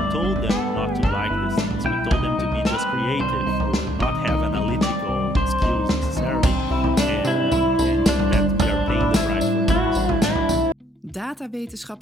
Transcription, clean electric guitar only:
0.00 0.21 D4 medium
0.22 0.49 D4 medium
0.49 1.03 B3 medium
1.03 1.30 D4 medium
1.30 1.57 E4 medium
1.57 1.84 D4 medium
1.85 2.12 E4 medium
2.11 2.37 D#4 medium
2.38 2.65 D#4 medium
2.66 3.19 C4 medium
3.19 3.46 D4 medium
3.46 3.73 D#4 medium
3.73 4.00 D4 medium
4.00 4.26 D#4 medium
4.27 4.53 D#4 medium
4.54 4.81 D#4 medium
4.81 5.35 C4 medium
5.35 5.62 D4 medium
5.62 5.89 D#4 medium
5.89 6.16 D4 medium
6.16 6.43 D#4 medium
6.44 6.71 D4 medium
6.71 6.98 E4 medium
6.98 7.24 D4 medium
7.25 7.52 D4 medium
7.52 7.79 E4 medium
7.79 8.05 D4 medium
8.06 8.59 D4 medium
8.60 8.87 D4 medium
8.87 9.14 E4 medium
9.14 9.40 D4 medium
9.41 9.68 D4 medium
9.69 9.96 E4 medium
9.96 10.22 D4 medium
10.23 10.72 D4 medium

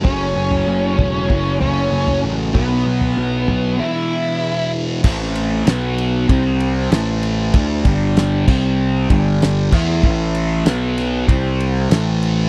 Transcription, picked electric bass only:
0.05 0.35 F#1 medium
0.36 0.66 F#1 medium
0.67 0.97 F#1 medium
0.99 1.29 E1 medium
1.30 1.60 F#1 medium
1.61 1.91 F#1 medium
1.92 2.22 F#1 medium
2.24 2.54 A1 medium
2.55 2.85 B1 medium
2.86 3.16 B1 medium
3.17 3.47 B1 medium
3.49 3.79 B1 medium
5.04 5.63 A1 loud
5.67 6.25 B1 medium
6.29 6.88 C2 medium
6.92 7.50 A1 medium
7.54 7.83 D2 loud
7.86 8.44 G1 medium
8.48 9.06 C2 loud
9.10 9.69 G1 medium
9.73 10.01 E2 medium
10.04 10.62 A1 loud
10.66 11.24 B1 medium
11.29 11.87 C2 medium
11.91 12.49 A1 loud

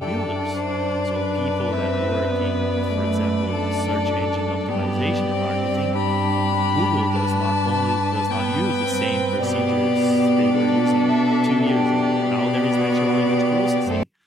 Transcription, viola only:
0.00 1.15 D4 soft
1.15 1.75 D4 soft
1.73 2.33 C4 soft
2.31 2.91 B3 soft
2.89 3.49 A3 soft
3.50 4.70 D4 soft
4.69 5.33 B3 soft
5.31 5.97 C4 soft
5.95 6.56 D4 medium
6.56 8.27 D4 soft
8.31 8.86 B3 soft
8.87 9.44 C4 medium
9.42 9.97 B3 medium
9.98 10.53 B3 soft
10.54 11.63 D4 medium
11.65 12.21 D4 medium
12.20 13.90 B3 medium
13.90 14.03 A3 medium

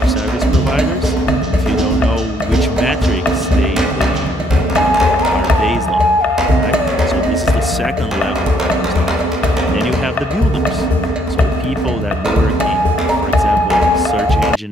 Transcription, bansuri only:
4.76 5.24 G#5 medium
5.23 5.48 A#5 medium
5.47 5.84 G#5 medium
5.85 6.23 G#5 medium
6.21 6.46 F5 medium
6.47 6.72 D#5 medium
6.71 7.23 C#5 medium
7.21 7.48 D#5 medium
7.46 7.96 F5 medium
12.60 13.05 G#5 medium
13.09 13.15 A#5 loud
13.33 13.68 G#5 loud
13.70 14.03 G#5 medium
14.06 14.32 F5 medium
14.30 14.54 G#5 medium

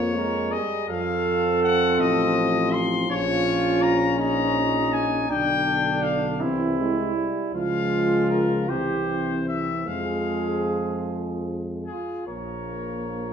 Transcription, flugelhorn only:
0.00 0.15 F4 medium
0.17 0.53 A#4 medium
0.52 0.88 G#4 medium
0.88 2.78 A4 loud
3.10 4.15 F4 medium
4.19 5.31 D#4 medium
5.30 6.42 D4 medium
6.41 7.54 E4 medium
7.55 8.71 F4 medium
8.69 9.57 G4 medium
9.87 11.62 G#4 medium
11.87 12.24 F4 soft
12.27 13.32 A#4 medium

